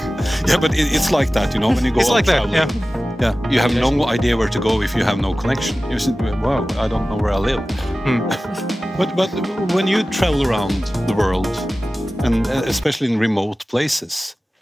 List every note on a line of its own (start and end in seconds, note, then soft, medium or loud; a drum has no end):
0.00 0.16 F3 medium
0.00 0.16 G#3 medium
0.00 0.16 C4 medium
0.00 0.16 D#4 medium
0.00 0.16 G4 medium
0.00 0.25 G4 medium
0.00 0.25 G#4 medium
0.00 0.25 D#5 medium
0.07 high conga medium
0.07 shaker soft
0.18 0.46 F2 medium
0.18 0.32 F3 medium
0.18 0.32 G#3 medium
0.18 0.32 C4 medium
0.18 0.32 D#4 medium
0.18 0.32 G4 medium
0.18 kick loud
0.32 0.57 G4 medium
0.32 0.58 G#4 medium
0.32 0.58 D#5 loud
0.32 shaker soft
0.44 0.57 F1 medium
0.44 cross-stick medium
0.44 high conga medium
0.44 shaker medium
0.57 0.67 F2 soft
0.57 0.91 F3 medium
0.57 0.91 G#3 medium
0.57 0.91 C4 medium
0.57 0.91 D#4 medium
0.57 0.92 G5 loud
0.57 cross-stick medium
0.57 shaker soft
0.69 0.78 F2 medium
0.69 kick loud
0.69 shaker medium
0.82 1.13 G4 medium
0.82 1.14 G#4 medium
0.82 0.94 D#5 medium
0.82 high conga medium
0.82 shaker soft
0.94 1.10 F1 loud
0.94 1.29 F3 medium
0.94 1.29 G#3 medium
0.94 1.29 C4 medium
0.94 1.29 D#4 medium
0.94 1.18 D5 medium
0.94 1.30 G5 medium
0.94 low conga medium
0.94 shaker medium
1.07 shaker soft
1.19 1.32 F2 medium
1.19 1.43 D#5 medium
1.19 kick loud
1.19 shaker soft
1.32 1.42 F1 soft
1.32 1.44 F3 medium
1.32 1.44 G#3 medium
1.32 1.44 C4 medium
1.32 1.44 D#4 medium
1.32 1.44 G4 medium
1.32 high conga loud
1.32 shaker soft
1.43 1.57 F1 loud
1.43 1.63 G4 medium
1.43 1.64 G#4 medium
1.43 1.64 D#5 loud
1.43 1.68 G5 medium
1.43 shaker medium
1.57 1.67 F2 soft
1.57 cross-stick medium
1.57 low conga medium
1.57 shaker soft
1.69 1.96 F2 medium
1.69 2.04 F3 medium
1.69 2.04 G#3 medium
1.69 2.04 C4 medium
1.69 2.04 D#4 medium
1.69 1.93 G5 medium
1.69 kick loud
1.69 high conga medium
1.69 shaker soft
1.82 1.94 G4 medium
1.82 1.94 G#4 medium
1.82 1.94 A#4 medium
1.82 shaker soft
1.94 2.03 F1 medium
1.94 2.18 G#5 medium
1.94 shaker medium
2.07 2.16 F3 medium
2.07 2.16 G#3 medium
2.07 2.16 C4 medium
2.07 2.16 D#4 medium
2.07 2.17 G4 medium
2.07 muted clean electric guitar stroke soft
2.07 high conga medium
2.07 shaker soft
2.19 2.46 A#1 loud
2.19 2.32 F3 medium
2.19 2.32 A#3 medium
2.19 2.32 C4 medium
2.19 2.32 D#4 medium
2.19 2.33 G#4 loud
2.19 kick loud
2.19 shaker soft
2.33 2.58 G#4 medium
2.33 2.58 A#4 medium
2.33 2.58 D#5 loud
2.33 shaker soft
2.44 2.57 A#2 medium
2.44 cross-stick medium
2.44 high conga medium
2.44 shaker medium
2.57 2.67 A#1 soft
2.57 2.91 F3 medium
2.57 2.91 A#3 medium
2.57 2.91 C4 medium
2.57 2.92 D#4 medium
2.57 2.92 G#4 loud
2.57 cross-stick medium
2.57 shaker soft
2.69 2.78 A#1 medium
2.69 kick loud
2.69 snare loud
2.69 shaker soft
2.82 3.13 G#4 medium
2.82 3.13 A#4 medium
2.82 3.14 D#5 medium
2.82 high conga medium
2.82 shaker soft
2.93 3.10 A#2 loud
2.93 3.29 F3 medium
2.93 3.29 A#3 medium
2.93 3.29 C4 medium
2.93 3.29 D#4 medium
2.93 3.29 G#4 medium
2.93 low conga medium
2.93 shaker medium
3.08 shaker soft
3.19 3.32 A#1 medium
3.19 kick loud
3.19 shaker soft
3.32 3.42 A#2 soft
3.32 3.44 F3 medium
3.32 3.44 A#3 medium
3.32 3.44 C4 medium
3.32 3.44 D#4 medium
3.32 3.44 G#4 medium
3.32 high conga medium
3.32 shaker soft
3.44 3.57 A#2 loud
3.44 3.63 G#4 medium
3.44 3.64 A#4 medium
3.44 3.64 D#5 loud
3.44 shaker medium
3.57 3.67 A#1 soft
3.57 3.69 F3 medium
3.57 3.69 A#3 medium
3.57 3.69 C4 medium
3.57 3.69 D#4 medium
3.57 3.69 G#4 medium
3.57 cross-stick medium
3.57 shaker soft
3.69 3.96 A#1 medium
3.69 kick loud
3.69 snare loud
3.69 high conga medium
3.69 shaker soft
3.82 4.16 F3 medium
3.82 4.16 A#3 medium
3.82 4.16 C4 medium
3.82 4.16 D#4 medium
3.82 4.17 G#4 medium
3.82 3.94 G#4 medium
3.82 3.94 A#4 medium
3.82 3.94 D#5 medium
3.82 shaker soft
3.94 4.03 A#2 medium
3.94 shaker medium
4.07 muted clean electric guitar stroke soft
4.07 high conga medium
4.07 shaker soft
4.19 4.46 A#1 medium
4.19 4.32 F3 medium
4.19 4.32 A#3 medium
4.19 4.32 C4 medium
4.19 4.32 D#4 medium
4.19 4.32 G#4 loud
4.19 kick loud
4.19 shaker soft
4.32 4.58 G#4 loud
4.32 4.58 A#4 medium
4.32 4.58 D#5 loud
4.32 shaker soft
4.44 4.57 A#2 medium
4.44 cross-stick medium
4.44 high conga medium
4.44 shaker medium
4.57 4.67 A#1 soft
4.57 4.91 F3 medium
4.57 4.91 A#3 medium
4.57 4.91 C4 medium
4.57 4.92 D#4 medium
4.57 4.92 G#4 medium
4.57 cross-stick medium
4.57 shaker soft
4.69 4.78 A#1 medium
4.69 kick loud
4.69 snare loud
4.82 5.14 G#4 medium
4.82 5.14 A#4 medium
4.82 5.14 D#5 medium
4.82 high conga medium
4.82 shaker soft
4.94 5.10 A#2 loud
4.94 5.29 F3 medium
4.94 5.29 A#3 medium
4.94 5.29 C4 medium
4.94 5.29 D#4 medium
4.94 5.30 G#4 medium
4.94 low conga medium
4.94 shaker medium
5.08 shaker soft
5.19 5.32 A#1 medium
5.19 kick loud
5.19 shaker soft
5.32 5.42 A#2 soft
5.32 5.44 F3 medium
5.32 5.44 A#3 medium
5.32 5.44 C4 medium
5.32 5.44 D#4 medium
5.32 5.44 G#4 medium
5.32 high conga medium
5.32 shaker soft
5.44 5.57 A#2 loud
5.44 5.63 G#4 medium
5.44 5.64 A#4 loud
5.44 5.64 C5 loud
5.44 5.68 G#5 medium
5.44 shaker medium
5.57 5.67 A#1 soft
5.57 5.69 F3 medium
5.57 5.69 A#3 medium
5.57 5.69 C4 medium
5.57 5.69 D#4 medium
5.57 5.69 G#4 medium
5.57 cross-stick medium
5.57 low conga medium
5.57 shaker soft
5.68 5.96 A#1 medium
5.68 6.16 F5 medium
5.68 kick loud
5.68 snare loud
5.68 high conga medium
5.68 shaker soft
5.82 6.16 F3 medium
5.82 6.16 A#3 medium
5.82 6.17 C4 medium
5.82 6.17 D#4 medium
5.82 6.17 G#4 medium
5.82 5.94 G#4 medium
5.82 5.94 A#4 medium
5.82 5.95 D#5 medium
5.82 shaker soft
5.94 6.03 A#2 medium
5.94 shaker medium
6.07 muted clean electric guitar stroke soft
6.07 high conga medium
6.07 shaker soft
6.19 6.46 D#2 medium
6.19 6.32 F3 medium
6.19 6.32 A#3 medium
6.19 6.32 D4 medium
6.19 6.33 D#4 medium
6.19 6.33 G4 loud
6.19 kick loud
6.19 shaker soft
6.32 6.58 F4 medium
6.32 6.58 G4 medium
6.32 6.58 D5 loud
6.32 shaker soft
6.44 6.57 D#1 medium
6.44 cross-stick medium
6.44 high conga medium
6.44 shaker medium
6.57 6.67 D#2 soft
6.57 6.91 F3 medium
6.57 6.91 A#3 medium
6.57 6.91 D4 medium
6.57 6.92 D#4 medium
6.57 6.92 G4 loud
6.57 cross-stick medium
6.57 shaker soft
6.69 6.78 D#2 loud
6.69 kick loud
6.69 snare loud
6.82 7.13 F4 medium
6.82 7.14 G4 medium
6.82 7.14 D5 loud
6.82 high conga medium
6.82 shaker soft
6.94 7.10 D#1 loud
6.94 7.29 F3 medium
6.94 7.29 A#3 medium
6.94 7.29 D4 medium
6.94 7.29 D#4 medium
6.94 7.30 G4 medium
6.94 low conga medium
6.94 shaker medium
7.07 shaker soft
7.18 7.32 D#2 medium
7.18 kick loud
7.18 shaker soft
7.32 7.42 D#1 soft
7.32 7.44 F3 medium
7.32 7.44 A#3 medium
7.32 7.44 D4 medium
7.32 7.44 D#4 medium
7.32 7.44 G4 medium
7.32 high conga medium
7.32 shaker soft
7.44 7.57 D#1 loud
7.44 7.63 F4 loud
7.44 7.63 G4 medium
7.44 7.64 D5 loud
7.44 shaker medium
7.57 7.67 D#2 soft
7.57 7.69 F3 medium
7.57 7.69 A#3 medium
7.57 7.69 D4 medium
7.57 7.69 D#4 medium
7.57 7.69 G4 medium
7.57 cross-stick medium
7.57 shaker soft
7.69 7.96 D#2 medium
7.69 kick loud
7.69 snare loud
7.69 high conga medium
7.69 shaker soft
7.82 8.16 F3 medium
7.82 8.16 G#3 medium
7.82 8.17 C4 medium
7.82 8.17 D#4 medium
7.82 7.94 F4 medium
7.82 8.17 G4 loud
7.82 7.93 G4 medium
7.82 7.94 D5 medium
7.82 shaker soft
7.94 8.03 F1 medium
7.94 8.25 G4 medium
7.94 8.25 G#4 medium
7.94 8.25 D#5 loud
7.94 shaker medium
8.07 high conga medium
8.07 shaker soft
8.19 8.32 F3 medium
8.19 8.32 G#3 medium
8.19 8.32 C4 medium
8.19 8.33 D#4 medium
8.19 8.33 G4 medium
8.19 shaker medium
8.32 8.57 G4 loud
8.32 8.58 G#4 medium
8.32 8.58 D#5 loud
8.32 shaker soft
8.44 cross-stick medium
8.44 high conga medium
8.44 shaker loud
8.57 8.91 F3 medium
8.57 8.92 G#3 medium
8.57 8.92 C4 medium
8.57 8.92 D#4 medium
8.57 8.92 G5 loud
8.57 cross-stick medium
8.57 shaker soft
8.69 snare loud
8.82 9.13 G4 medium
8.82 9.14 G#4 medium
8.82 9.14 D#5 medium
8.82 high conga medium
8.82 shaker soft
8.93 9.29 F3 medium
8.93 9.29 G#3 medium
8.93 9.29 C4 medium
8.93 9.30 D#4 medium
8.93 9.30 G5 medium
8.93 low conga medium
8.93 shaker medium
9.07 shaker soft
9.20 shaker medium
9.32 9.44 F3 medium
9.32 9.44 G#3 medium
9.32 9.44 C4 medium
9.32 9.44 D#4 medium
9.32 9.44 G4 medium
9.32 high conga medium
9.32 shaker soft
9.44 9.63 G4 loud
9.44 9.63 G#4 loud
9.44 9.63 D#5 loud
9.44 snare medium
9.44 shaker medium
9.57 9.69 F3 medium
9.57 9.69 G#3 medium
9.57 9.69 C4 medium
9.57 9.69 D#4 medium
9.57 9.69 G4 medium
9.57 cross-stick medium
9.57 low conga medium
9.57 shaker soft
9.69 9.82 F5 medium
9.69 snare loud
9.69 high conga medium
9.69 shaker medium
9.82 10.16 F3 medium
9.82 10.16 G#3 medium
9.82 10.16 C4 medium
9.82 10.16 D#4 medium
9.82 9.94 G4 medium
9.82 9.94 G#4 medium
9.82 9.94 D#5 medium
9.82 10.17 G5 loud
9.82 shaker soft
9.94 clap medium
9.94 shaker medium
10.07 muted clean electric guitar stroke soft
10.07 high conga medium
10.07 shaker soft
10.18 10.46 A#1 loud
10.18 10.32 F3 medium
10.18 10.32 A#3 medium
10.18 10.32 C4 medium
10.18 10.32 D#4 medium
10.18 10.32 G#4 loud
10.18 kick loud
10.18 crash medium
10.18 shaker medium
10.33 10.58 G#4 loud
10.33 10.58 A#4 medium
10.33 10.58 D#5 loud
10.33 shaker soft
10.44 10.57 A#2 medium
10.44 cross-stick medium
10.44 open hi-hat loud
10.44 high conga medium
10.44 shaker medium
10.57 10.67 A#1 soft
10.57 10.91 F3 medium
10.57 10.91 A#3 medium
10.57 10.91 C4 medium
10.57 10.91 D#4 medium
10.57 10.92 G#4 loud
10.57 cross-stick medium
10.57 shaker medium
10.69 10.78 A#1 loud
10.69 kick loud
10.69 snare loud
10.69 shaker medium
10.83 11.13 G#4 medium
10.83 11.14 A#4 medium
10.83 11.14 D#5 medium
10.83 high conga medium
10.83 shaker soft
10.93 11.10 A#2 loud
10.93 11.29 F3 medium
10.93 11.29 A#3 medium
10.93 11.29 C4 medium
10.93 11.29 D#4 medium
10.93 11.30 G#4 medium
10.93 open hi-hat loud
10.93 low conga medium
10.93 shaker medium
11.08 shaker medium
11.19 11.32 A#1 medium
11.19 kick loud
11.19 shaker medium
11.32 11.42 A#2 soft
11.32 11.44 F3 medium
11.32 11.44 A#3 medium
11.32 11.44 C4 medium
11.32 11.44 D#4 medium
11.32 11.44 G#4 medium
11.32 high conga loud
11.32 shaker soft
11.44 11.57 A#2 loud
11.44 11.63 G#4 loud
11.44 11.63 A#4 medium
11.44 11.64 D#5 loud
11.44 open hi-hat loud
11.44 shaker medium
11.57 11.67 A#1 soft
11.57 11.69 F3 medium
11.57 11.69 A#3 medium
11.57 11.69 C4 medium
11.57 11.69 D#4 medium
11.57 11.69 G#4 medium
11.57 cross-stick medium
11.57 shaker soft
11.57 shaker medium
11.69 11.96 A#1 medium
11.69 kick loud
11.69 snare loud
11.69 high conga medium
11.69 shaker medium
11.82 12.16 F3 medium
11.82 12.16 A#3 medium
11.82 12.16 C4 medium
11.82 12.17 D#4 medium
11.82 12.17 G#4 loud
11.82 11.94 G#4 medium
11.82 11.94 A#4 medium
11.82 11.95 D#5 medium
11.82 shaker soft
11.94 12.03 A#2 medium
11.94 open hi-hat loud
11.94 shaker medium
12.07 muted clean electric guitar stroke soft
12.07 high conga medium
12.07 shaker soft
12.07 shaker medium
12.19 12.46 A#1 loud
12.19 12.32 F3 medium
12.19 12.32 A#3 medium
12.19 12.32 C4 medium
12.19 12.33 D#4 medium
12.19 12.33 G#4 loud
12.19 kick loud
12.19 shaker soft
12.19 shaker medium
12.32 12.57 G#4 medium
12.32 12.58 A#4 medium
12.32 12.58 C5 loud
12.32 shaker soft
12.44 12.57 A#2 medium
12.44 cross-stick medium
12.44 open hi-hat loud
12.44 high conga loud
12.44 shaker medium
12.57 12.67 A#1 soft
12.57 12.84 F3 medium
12.57 12.84 A#3 medium
12.57 12.84 C4 medium
12.57 12.84 D#4 medium
12.57 12.84 G#4 loud
12.57 cross-stick medium
12.57 shaker medium
12.69 12.78 A#1 medium
12.69 kick loud
12.69 snare loud
12.69 shaker medium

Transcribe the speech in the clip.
yeah, but it, it's like that, you know, when you go It's out like that, yeah. Yeah, you have no idea where to go if you have no connection. You say, "Wow, I don't know where I live." Hmm. but but when you travel around the world, and uh, especially in remote places,